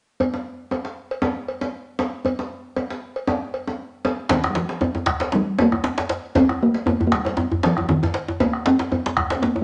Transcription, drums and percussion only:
0.20 cowbell medium
0.20 djembe bass medium
0.34 djembe slap soft
0.34 djembe tone soft
0.71 cowbell soft
0.71 djembe tone medium
0.85 djembe slap soft
1.11 cowbell soft
1.22 djembe slap medium
1.22 djembe tone medium
1.22 djembe bass medium
1.48 cowbell soft
1.61 djembe slap soft
1.61 djembe tone soft
1.99 cowbell soft
1.99 djembe slap medium
1.99 djembe tone medium
2.25 cowbell medium
2.25 djembe bass medium
2.39 djembe slap soft
2.39 djembe tone soft
2.76 cowbell soft
2.76 djembe tone medium
2.90 djembe slap soft
3.16 cowbell soft
3.27 djembe slap medium
3.27 djembe tone medium
3.27 djembe bass medium
3.54 cowbell soft
3.68 djembe slap soft
3.68 djembe tone soft
4.05 cowbell soft
4.05 djembe slap medium
4.05 djembe tone medium
4.29 bombo low medium
4.29 cowbell medium
4.29 djembe slap medium
4.29 djembe tone medium
4.29 djembe bass medium
4.44 bombo rim medium
4.44 djembe slap medium
4.55 djembe slap medium
4.55 djembe slap soft
4.69 djembe slap medium
4.81 cowbell soft
4.81 djembe tone medium
4.81 djembe bass medium
4.95 djembe tone medium
4.95 djembe tone soft
5.06 bombo rim medium
5.06 bombo low medium
5.06 djembe slap medium
5.20 bombo rim soft
5.20 cowbell soft
5.20 djembe slap medium
5.32 djembe slap medium
5.32 djembe bass medium
5.58 bombo rim soft
5.58 cowbell soft
5.58 djembe slap medium
5.58 djembe tone medium
5.72 bombo rim medium
5.72 bombo low medium
5.72 djembe slap soft
5.72 djembe tone medium
5.84 bombo rim soft
5.84 djembe slap medium
5.84 djembe bass medium
5.98 djembe slap medium
6.09 cowbell soft
6.09 djembe slap medium
6.35 bombo low medium
6.35 cowbell medium
6.35 djembe slap medium
6.35 djembe tone medium
6.35 djembe bass medium
6.49 bombo rim medium
6.49 djembe tone medium
6.61 djembe slap soft
6.74 djembe slap soft
6.86 cowbell soft
6.86 djembe tone medium
6.86 djembe bass medium
7.00 djembe tone soft
7.00 djembe bass medium
7.12 bombo rim medium
7.12 bombo low medium
7.12 djembe slap medium
7.25 cowbell soft
7.25 djembe slap medium
7.25 djembe tone medium
7.37 djembe tone medium
7.37 djembe bass medium
7.52 djembe bass medium
7.63 bombo rim soft
7.63 cowbell soft
7.63 djembe slap medium
7.63 djembe tone medium
7.77 bombo rim medium
7.77 bombo low medium
7.77 djembe slap soft
7.77 djembe tone medium
7.88 bombo rim soft
7.88 djembe tone loud
7.88 djembe bass medium
8.03 djembe slap medium
8.03 djembe bass medium
8.14 cowbell soft
8.14 djembe slap medium
8.28 djembe tone medium
8.40 bombo low medium
8.40 cowbell medium
8.40 djembe slap medium
8.40 djembe tone medium
8.40 djembe bass medium
8.53 bombo rim medium
8.66 djembe slap loud
8.66 djembe slap soft
8.79 djembe slap medium
8.79 djembe slap soft
8.92 cowbell soft
8.92 djembe tone medium
8.92 djembe bass medium
9.06 djembe slap medium
9.06 djembe tone medium
9.17 bombo rim medium
9.17 bombo low medium
9.17 djembe tone medium
9.30 bombo rim soft
9.30 cowbell soft
9.30 djembe slap medium
9.32 djembe slap medium
9.43 djembe slap medium
9.43 djembe bass medium
9.56 djembe tone medium

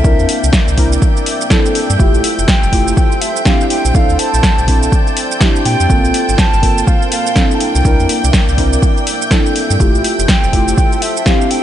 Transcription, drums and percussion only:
0.04 kick loud
0.04 shaker medium
0.19 shaker soft
0.29 open hi-hat loud
0.44 shaker medium
0.53 kick loud
0.53 snare loud
0.53 shaker medium
0.68 shaker soft
0.78 kick medium
0.78 open hi-hat loud
0.93 shaker medium
1.02 kick loud
1.02 shaker medium
1.17 shaker soft
1.26 open hi-hat loud
1.41 shaker medium
1.50 kick loud
1.50 snare loud
1.50 shaker medium
1.66 shaker soft
1.75 open hi-hat loud
1.90 shaker medium
2.00 kick loud
2.00 shaker medium
2.14 shaker soft
2.24 open hi-hat loud
2.39 shaker medium
2.48 kick loud
2.48 snare loud
2.48 shaker medium
2.63 shaker soft
2.73 kick medium
2.73 open hi-hat loud
2.88 shaker medium
2.97 kick loud
2.97 shaker medium
3.12 shaker soft
3.22 open hi-hat loud
3.36 shaker medium
3.45 kick loud
3.45 snare loud
3.45 shaker medium
3.61 shaker soft
3.70 open hi-hat loud
3.85 shaker medium
3.95 kick loud
3.95 shaker medium
4.10 shaker soft
4.19 open hi-hat loud
4.34 shaker medium
4.43 kick loud
4.43 snare loud
4.43 shaker medium
4.58 shaker soft
4.68 kick medium
4.68 open hi-hat loud
4.83 shaker medium
4.92 kick loud
4.92 shaker medium
5.07 shaker soft
5.17 open hi-hat loud
5.32 shaker medium
5.41 kick loud
5.41 snare loud
5.41 shaker medium
5.56 shaker soft
5.65 open hi-hat loud
5.80 shaker medium
5.90 kick loud
5.90 shaker medium
6.05 shaker soft
6.14 open hi-hat loud
6.29 shaker medium
6.38 kick loud
6.38 snare loud
6.38 shaker medium
6.54 shaker soft
6.63 kick medium
6.63 open hi-hat loud
6.78 shaker medium
6.87 kick loud
6.87 shaker medium
7.02 shaker soft
7.12 open hi-hat loud
7.27 shaker medium
7.36 kick loud
7.36 snare loud
7.36 shaker medium
7.51 shaker soft
7.60 open hi-hat medium
7.75 shaker medium
7.85 kick loud
7.85 shaker medium
8.00 shaker soft
8.09 open hi-hat loud
8.24 shaker medium
8.33 kick loud
8.33 snare loud
8.33 shaker medium
8.49 shaker soft
8.58 kick medium
8.58 open hi-hat medium
8.73 shaker medium
8.82 kick loud
8.82 shaker medium
8.97 shaker soft
9.07 open hi-hat loud
9.22 shaker medium
9.31 kick loud
9.31 snare loud
9.31 shaker medium
9.46 shaker soft
9.56 open hi-hat medium
9.71 shaker medium
9.80 kick loud
9.80 shaker medium
9.95 shaker soft
10.04 open hi-hat loud
10.19 shaker medium
10.28 kick loud
10.28 snare loud
10.28 shaker medium
10.44 shaker soft
10.53 kick medium
10.53 open hi-hat medium
10.68 shaker medium
10.78 kick loud
10.78 shaker medium
10.92 shaker soft
11.02 open hi-hat loud
11.17 shaker medium
11.26 kick loud
11.26 snare loud
11.26 shaker medium
11.41 shaker soft
11.51 open hi-hat medium

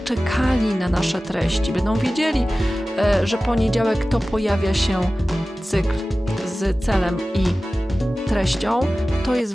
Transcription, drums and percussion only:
0.07 closed hi-hat soft
0.17 closed hi-hat medium
0.33 closed hi-hat medium
0.43 kick loud
0.43 closed hi-hat medium
0.60 closed hi-hat medium
0.70 closed hi-hat medium
0.87 kick medium
0.87 closed hi-hat soft
0.97 snare loud
0.97 clap medium
0.97 closed hi-hat medium
1.14 closed hi-hat medium
1.25 closed hi-hat medium
1.41 kick medium
1.41 snare medium
1.41 closed hi-hat medium
1.51 closed hi-hat medium
1.68 closed hi-hat soft
1.78 kick loud
1.78 closed hi-hat medium
1.95 snare medium
1.95 closed hi-hat medium
2.06 snare loud
2.06 clap medium
2.06 closed hi-hat medium
2.23 closed hi-hat soft
2.33 closed hi-hat medium
2.49 closed hi-hat medium
2.60 kick loud
2.60 closed hi-hat medium
2.76 closed hi-hat medium
2.87 closed hi-hat medium
3.03 kick medium
3.03 closed hi-hat soft
3.14 snare loud
3.14 clap medium
3.14 closed hi-hat medium
3.30 closed hi-hat soft
3.41 kick medium
3.41 closed hi-hat medium
3.57 kick medium
3.57 snare medium
3.57 closed hi-hat medium
3.68 closed hi-hat medium
3.85 closed hi-hat soft
3.95 kick medium
3.95 closed hi-hat medium
4.11 kick medium
4.11 snare medium
4.11 closed hi-hat medium
4.22 snare loud
4.22 clap medium
4.22 closed hi-hat medium
4.39 closed hi-hat soft
4.49 closed hi-hat medium
4.65 closed hi-hat medium
4.76 kick loud
4.76 closed hi-hat medium
4.92 closed hi-hat medium
5.02 kick loud
5.02 closed hi-hat medium
5.19 kick medium
5.19 closed hi-hat soft
5.29 snare loud
5.29 clap medium
5.29 closed hi-hat medium
5.46 closed hi-hat medium
5.57 closed hi-hat medium
5.73 kick medium
5.73 closed hi-hat medium
5.84 closed hi-hat medium
6.00 closed hi-hat soft
6.11 kick medium
6.11 closed hi-hat medium
6.28 snare medium
6.28 closed hi-hat medium
6.38 snare loud
6.38 clap medium
6.38 closed hi-hat medium
6.55 closed hi-hat soft
6.65 closed hi-hat medium
6.82 closed hi-hat medium
6.92 kick loud
6.92 closed hi-hat medium
7.09 closed hi-hat medium
7.19 closed hi-hat medium
7.36 kick medium
7.36 closed hi-hat soft
7.46 snare loud
7.46 clap loud
7.46 closed hi-hat medium
7.63 closed hi-hat medium
7.73 kick medium
7.73 closed hi-hat medium
7.90 kick medium
7.90 snare medium
7.90 closed hi-hat medium
8.00 closed hi-hat medium
8.17 closed hi-hat soft
8.27 kick loud
8.27 closed hi-hat medium
8.44 kick medium
8.44 snare medium
8.44 closed hi-hat medium
8.54 snare loud
8.54 clap medium
8.54 closed hi-hat medium
8.71 closed hi-hat soft
8.81 closed hi-hat medium
8.98 closed hi-hat medium
9.08 kick loud
9.08 closed hi-hat medium
9.25 closed hi-hat medium
9.35 closed hi-hat medium

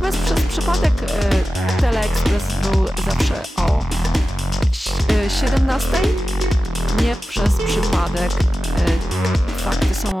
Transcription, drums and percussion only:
0.03 shekere soft
0.13 snare soft
0.13 open hi-hat loud
0.27 cross-stick medium
0.27 closed hi-hat medium
0.27 shekere medium
0.37 kick loud
0.37 snare loud
0.37 shekere medium
0.51 closed hi-hat medium
0.51 shekere soft
0.61 open hi-hat loud
0.74 closed hi-hat medium
0.74 shekere medium
0.84 kick loud
0.84 shekere medium
0.97 closed hi-hat medium
0.97 shekere soft
1.08 open hi-hat loud
1.21 kick medium
1.21 closed hi-hat medium
1.21 shekere medium
1.31 kick loud
1.31 snare loud
1.31 shekere medium
1.45 closed hi-hat soft
1.45 shekere soft
1.55 open hi-hat loud
1.69 cross-stick medium
1.69 closed hi-hat medium
1.69 shekere medium
1.79 kick loud
1.79 shekere medium
1.92 snare soft
1.92 shekere soft
2.02 open hi-hat loud
2.16 cross-stick medium
2.16 closed hi-hat medium
2.16 shekere medium
2.26 kick loud
2.26 snare loud
2.26 shekere medium
2.39 closed hi-hat medium
2.39 shekere soft
2.50 open hi-hat loud
2.63 closed hi-hat medium
2.63 shekere medium
2.73 kick loud
2.73 shekere medium
2.87 closed hi-hat medium
2.87 shekere soft
2.97 open hi-hat loud
3.10 closed hi-hat medium
3.10 shekere medium
3.20 kick loud
3.20 cross-stick medium
3.20 snare loud
3.20 shekere medium
3.35 shekere soft
3.44 open hi-hat loud
3.57 closed hi-hat medium
3.57 shekere medium
3.68 kick loud
3.68 shekere medium
3.81 shekere soft
3.91 snare soft
3.91 open hi-hat loud
4.04 cross-stick medium
4.04 closed hi-hat medium
4.04 shekere medium
4.14 kick loud
4.14 snare loud
4.14 shekere medium
4.29 closed hi-hat medium
4.29 shekere soft
4.39 open hi-hat loud
4.52 closed hi-hat medium
4.52 shekere medium
4.62 kick loud
4.62 shekere medium
4.76 closed hi-hat soft
4.76 shekere soft
4.86 open hi-hat loud
5.00 kick medium
5.00 closed hi-hat medium
5.00 shekere medium
5.09 kick loud
5.09 snare loud
5.09 shekere medium
5.23 closed hi-hat soft
5.23 shekere soft
5.33 open hi-hat loud
5.47 cross-stick medium
5.47 closed hi-hat medium
5.47 shekere medium
5.56 kick loud
5.56 shekere medium
5.70 snare soft
5.70 shekere soft
5.81 open hi-hat loud
5.94 cross-stick medium
5.94 closed hi-hat medium
5.94 shekere medium
6.04 kick loud
6.04 snare loud
6.04 shekere medium
6.18 closed hi-hat medium
6.18 shekere soft
6.28 open hi-hat loud
6.41 closed hi-hat medium
6.41 shekere medium
6.51 kick loud
6.51 shekere medium
6.65 closed hi-hat medium
6.65 shekere soft
6.75 open hi-hat loud
6.88 closed hi-hat medium
6.88 shekere medium
6.98 kick loud
6.98 cross-stick medium
6.98 snare loud
6.98 shekere medium
7.13 shekere soft
7.22 open hi-hat loud
7.36 closed hi-hat medium
7.36 shekere medium
7.46 kick loud
7.46 shekere medium
7.59 shekere soft
7.69 snare soft
7.69 open hi-hat loud
7.83 cross-stick medium
7.83 closed hi-hat medium
7.83 shekere medium
7.93 kick loud
7.93 snare loud
7.93 shekere medium
8.06 closed hi-hat medium
8.06 shekere soft
8.17 open hi-hat loud
8.30 closed hi-hat medium
8.30 shekere medium
8.40 kick loud
8.40 shekere medium
8.54 closed hi-hat soft
8.54 shekere soft
8.64 open hi-hat loud
8.77 kick medium
8.77 closed hi-hat medium
8.77 shekere medium
8.87 kick loud
8.87 snare loud
8.87 shekere medium
9.01 closed hi-hat soft
9.01 shekere soft
9.11 open hi-hat loud
9.25 cross-stick medium
9.25 closed hi-hat medium
9.25 shekere medium
9.35 kick loud
9.35 shekere medium
9.48 snare soft
9.48 shekere soft
9.58 open hi-hat loud
9.72 cross-stick medium
9.72 closed hi-hat medium
9.72 shekere medium
9.82 kick loud
9.82 snare loud
9.82 shekere medium
9.96 closed hi-hat medium
9.96 shekere soft
10.06 open hi-hat loud

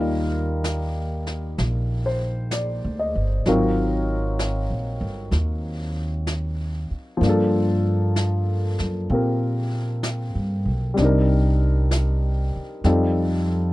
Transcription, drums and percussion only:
0.64 brush sweep soft
0.64 snare soft
0.64 hi-hat pedal soft
1.26 snare soft
1.58 brush sweep soft
1.58 snare soft
2.51 brush sweep soft
2.51 snare soft
2.51 hi-hat pedal soft
3.45 brush sweep soft
3.45 snare soft
4.39 brush sweep soft
4.39 snare soft
4.39 hi-hat pedal soft
5.32 brush sweep soft
5.32 snare soft
6.27 brush sweep soft
6.27 snare soft
6.27 hi-hat pedal soft
7.23 brush sweep soft
7.23 snare soft
8.16 brush sweep soft
8.16 snare soft
8.16 hi-hat pedal soft
8.78 snare soft
9.10 brush sweep soft
10.03 brush sweep soft
10.03 snare soft
10.03 hi-hat pedal medium
10.97 brush sweep soft
10.97 snare soft
11.91 brush sweep soft
11.91 snare soft
11.91 hi-hat pedal medium
12.84 brush sweep soft
12.84 snare soft

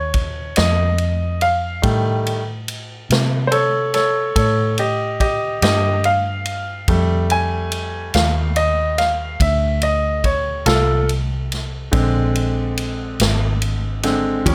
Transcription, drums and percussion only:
0.14 kick medium
0.14 ride medium
0.56 snare loud
0.56 ride medium
0.98 ride soft
1.41 ride medium
1.83 kick loud
1.83 ride medium
2.27 ride medium
2.68 ride medium
3.10 snare loud
3.10 ride medium
3.52 ride medium
3.94 snare soft
3.94 ride medium
4.36 kick medium
4.36 ride medium
4.78 ride medium
5.20 kick medium
5.20 ride medium
5.62 snare loud
5.62 ride medium
6.04 ride medium
6.46 ride medium
6.88 kick loud
6.88 ride medium
7.30 ride medium
7.72 ride medium
8.14 snare loud
8.14 ride medium
8.56 ride medium
8.98 snare soft
8.98 ride medium
9.40 kick medium
9.40 ride medium
9.82 ride medium
10.24 kick medium
10.24 ride medium
10.66 snare loud
10.66 ride medium
11.09 ride medium
11.52 snare soft
11.52 ride medium
11.93 kick loud
11.93 ride medium
12.36 ride medium
12.78 ride medium
13.20 snare loud
13.20 ride medium
13.62 ride medium
14.03 snare soft
14.03 ride medium
14.46 kick medium
14.46 ride medium

